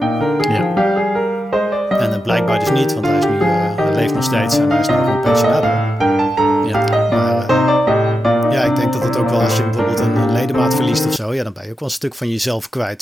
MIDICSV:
0, 0, Header, 1, 2, 480
1, 0, Start_track
1, 0, Key_signature, -3, "major"
1, 0, Tempo, 757576
1, 8, Time_signature, 3, 2, 24, 8
1, 1448, Tempo, 742574
1, 4328, Tempo, 759494
1, 7122, End_track
2, 0, Start_track
2, 0, Title_t, "Grand piano"
2, 0, Program_c, 0, 0
2, 8, Note_on_c, 0, 46, 70
2, 9, Note_on_c, 0, 63, 61
2, 9, Note_on_c, 0, 79, 75
2, 127, Note_off_c, 0, 46, 0
2, 127, Note_off_c, 0, 63, 0
2, 130, Note_on_c, 0, 50, 69
2, 130, Note_on_c, 0, 70, 81
2, 248, Note_off_c, 0, 50, 0
2, 248, Note_off_c, 0, 70, 0
2, 251, Note_on_c, 0, 51, 67
2, 251, Note_on_c, 0, 68, 84
2, 368, Note_off_c, 0, 51, 0
2, 370, Note_on_c, 0, 53, 76
2, 400, Note_off_c, 0, 68, 0
2, 478, Note_off_c, 0, 79, 0
2, 485, Note_on_c, 0, 55, 78
2, 487, Note_off_c, 0, 53, 0
2, 487, Note_on_c, 0, 67, 94
2, 487, Note_on_c, 0, 77, 79
2, 605, Note_off_c, 0, 67, 0
2, 609, Note_on_c, 0, 68, 85
2, 726, Note_off_c, 0, 68, 0
2, 730, Note_on_c, 0, 70, 84
2, 878, Note_off_c, 0, 70, 0
2, 952, Note_off_c, 0, 55, 0
2, 953, Note_off_c, 0, 77, 0
2, 966, Note_on_c, 0, 72, 90
2, 967, Note_on_c, 0, 56, 79
2, 967, Note_on_c, 0, 75, 71
2, 1084, Note_off_c, 0, 72, 0
2, 1090, Note_on_c, 0, 74, 77
2, 1117, Note_off_c, 0, 56, 0
2, 1201, Note_off_c, 0, 75, 0
2, 1206, Note_off_c, 0, 74, 0
2, 1210, Note_on_c, 0, 55, 76
2, 1210, Note_on_c, 0, 75, 92
2, 1358, Note_off_c, 0, 55, 0
2, 1358, Note_off_c, 0, 75, 0
2, 1449, Note_on_c, 0, 70, 76
2, 1449, Note_on_c, 0, 74, 68
2, 1450, Note_on_c, 0, 53, 69
2, 1567, Note_off_c, 0, 70, 0
2, 1571, Note_on_c, 0, 68, 90
2, 1599, Note_off_c, 0, 53, 0
2, 1688, Note_off_c, 0, 68, 0
2, 1692, Note_on_c, 0, 51, 74
2, 1694, Note_on_c, 0, 67, 90
2, 1841, Note_off_c, 0, 51, 0
2, 1842, Note_off_c, 0, 67, 0
2, 1916, Note_off_c, 0, 74, 0
2, 1931, Note_on_c, 0, 50, 82
2, 1932, Note_on_c, 0, 65, 104
2, 1933, Note_on_c, 0, 77, 80
2, 2048, Note_off_c, 0, 65, 0
2, 2054, Note_on_c, 0, 67, 88
2, 2080, Note_off_c, 0, 50, 0
2, 2170, Note_off_c, 0, 67, 0
2, 2173, Note_on_c, 0, 68, 95
2, 2175, Note_on_c, 0, 53, 77
2, 2323, Note_off_c, 0, 68, 0
2, 2324, Note_off_c, 0, 53, 0
2, 2400, Note_off_c, 0, 77, 0
2, 2415, Note_on_c, 0, 51, 80
2, 2415, Note_on_c, 0, 67, 87
2, 2415, Note_on_c, 0, 75, 74
2, 2531, Note_off_c, 0, 51, 0
2, 2534, Note_on_c, 0, 50, 68
2, 2650, Note_off_c, 0, 50, 0
2, 2654, Note_on_c, 0, 48, 81
2, 2769, Note_off_c, 0, 48, 0
2, 2774, Note_on_c, 0, 46, 69
2, 2877, Note_off_c, 0, 67, 0
2, 2877, Note_off_c, 0, 75, 0
2, 2888, Note_off_c, 0, 46, 0
2, 2892, Note_on_c, 0, 62, 75
2, 2893, Note_on_c, 0, 50, 72
2, 2893, Note_on_c, 0, 74, 68
2, 3006, Note_off_c, 0, 62, 0
2, 3007, Note_off_c, 0, 74, 0
2, 3014, Note_on_c, 0, 63, 80
2, 3014, Note_on_c, 0, 77, 97
2, 3040, Note_off_c, 0, 50, 0
2, 3127, Note_off_c, 0, 63, 0
2, 3127, Note_off_c, 0, 77, 0
2, 3131, Note_on_c, 0, 65, 88
2, 3131, Note_on_c, 0, 75, 94
2, 3132, Note_on_c, 0, 48, 79
2, 3245, Note_off_c, 0, 65, 0
2, 3250, Note_on_c, 0, 67, 82
2, 3278, Note_off_c, 0, 75, 0
2, 3279, Note_off_c, 0, 48, 0
2, 3365, Note_off_c, 0, 67, 0
2, 3370, Note_on_c, 0, 46, 89
2, 3370, Note_on_c, 0, 69, 90
2, 3370, Note_on_c, 0, 74, 105
2, 3485, Note_off_c, 0, 74, 0
2, 3488, Note_on_c, 0, 75, 95
2, 3518, Note_off_c, 0, 46, 0
2, 3604, Note_off_c, 0, 75, 0
2, 3609, Note_on_c, 0, 45, 75
2, 3610, Note_on_c, 0, 77, 93
2, 3758, Note_off_c, 0, 45, 0
2, 3759, Note_off_c, 0, 77, 0
2, 3836, Note_off_c, 0, 69, 0
2, 3851, Note_on_c, 0, 43, 87
2, 3851, Note_on_c, 0, 70, 80
2, 3851, Note_on_c, 0, 79, 103
2, 3966, Note_off_c, 0, 79, 0
2, 3971, Note_on_c, 0, 81, 93
2, 3999, Note_off_c, 0, 43, 0
2, 3999, Note_off_c, 0, 70, 0
2, 4086, Note_off_c, 0, 81, 0
2, 4090, Note_on_c, 0, 82, 109
2, 4091, Note_on_c, 0, 43, 86
2, 4091, Note_on_c, 0, 69, 84
2, 4238, Note_off_c, 0, 43, 0
2, 4238, Note_off_c, 0, 82, 0
2, 4239, Note_off_c, 0, 69, 0
2, 4328, Note_on_c, 0, 45, 71
2, 4329, Note_on_c, 0, 67, 81
2, 4329, Note_on_c, 0, 77, 99
2, 4443, Note_off_c, 0, 77, 0
2, 4445, Note_on_c, 0, 75, 99
2, 4475, Note_off_c, 0, 45, 0
2, 4475, Note_off_c, 0, 67, 0
2, 4561, Note_off_c, 0, 75, 0
2, 4566, Note_on_c, 0, 65, 82
2, 4566, Note_on_c, 0, 74, 87
2, 4567, Note_on_c, 0, 46, 84
2, 4714, Note_off_c, 0, 65, 0
2, 4714, Note_off_c, 0, 74, 0
2, 4715, Note_off_c, 0, 46, 0
2, 4803, Note_on_c, 0, 48, 97
2, 4803, Note_on_c, 0, 72, 111
2, 4804, Note_on_c, 0, 63, 92
2, 4919, Note_off_c, 0, 72, 0
2, 4922, Note_on_c, 0, 74, 103
2, 4952, Note_off_c, 0, 48, 0
2, 4953, Note_off_c, 0, 63, 0
2, 5038, Note_off_c, 0, 74, 0
2, 5042, Note_on_c, 0, 45, 75
2, 5042, Note_on_c, 0, 67, 81
2, 5043, Note_on_c, 0, 75, 94
2, 5191, Note_off_c, 0, 45, 0
2, 5191, Note_off_c, 0, 67, 0
2, 5192, Note_off_c, 0, 75, 0
2, 5279, Note_on_c, 0, 74, 95
2, 5280, Note_on_c, 0, 46, 81
2, 5280, Note_on_c, 0, 65, 76
2, 5398, Note_off_c, 0, 65, 0
2, 5401, Note_on_c, 0, 63, 69
2, 5431, Note_off_c, 0, 46, 0
2, 5520, Note_off_c, 0, 63, 0
2, 5524, Note_on_c, 0, 62, 80
2, 5525, Note_on_c, 0, 48, 78
2, 5642, Note_off_c, 0, 62, 0
2, 5645, Note_on_c, 0, 60, 69
2, 5675, Note_off_c, 0, 48, 0
2, 5751, Note_off_c, 0, 74, 0
2, 5763, Note_off_c, 0, 60, 0
2, 5765, Note_on_c, 0, 48, 75
2, 5766, Note_on_c, 0, 64, 64
2, 5766, Note_on_c, 0, 72, 60
2, 5818, Note_off_c, 0, 72, 0
2, 5818, Note_on_c, 0, 74, 51
2, 5870, Note_off_c, 0, 74, 0
2, 5873, Note_on_c, 0, 72, 57
2, 5884, Note_off_c, 0, 48, 0
2, 5892, Note_on_c, 0, 46, 66
2, 5921, Note_on_c, 0, 74, 59
2, 5923, Note_off_c, 0, 72, 0
2, 5973, Note_off_c, 0, 74, 0
2, 5976, Note_on_c, 0, 72, 58
2, 6008, Note_off_c, 0, 46, 0
2, 6010, Note_on_c, 0, 45, 82
2, 6025, Note_on_c, 0, 74, 55
2, 6026, Note_off_c, 0, 72, 0
2, 6074, Note_on_c, 0, 72, 72
2, 6076, Note_off_c, 0, 74, 0
2, 6160, Note_off_c, 0, 45, 0
2, 6236, Note_off_c, 0, 64, 0
2, 6245, Note_off_c, 0, 72, 0
2, 6251, Note_on_c, 0, 43, 86
2, 6251, Note_on_c, 0, 70, 81
2, 6253, Note_on_c, 0, 62, 82
2, 6368, Note_off_c, 0, 43, 0
2, 6372, Note_on_c, 0, 45, 77
2, 6400, Note_off_c, 0, 70, 0
2, 6488, Note_off_c, 0, 45, 0
2, 6488, Note_on_c, 0, 46, 75
2, 6489, Note_on_c, 0, 67, 64
2, 6638, Note_off_c, 0, 46, 0
2, 6638, Note_off_c, 0, 67, 0
2, 6718, Note_off_c, 0, 62, 0
2, 6729, Note_on_c, 0, 69, 68
2, 6730, Note_on_c, 0, 60, 74
2, 6731, Note_on_c, 0, 48, 88
2, 6847, Note_off_c, 0, 48, 0
2, 6849, Note_on_c, 0, 50, 70
2, 6965, Note_off_c, 0, 50, 0
2, 6967, Note_on_c, 0, 51, 86
2, 7115, Note_off_c, 0, 51, 0
2, 7122, Note_off_c, 0, 60, 0
2, 7122, Note_off_c, 0, 69, 0
2, 7122, End_track
0, 0, End_of_file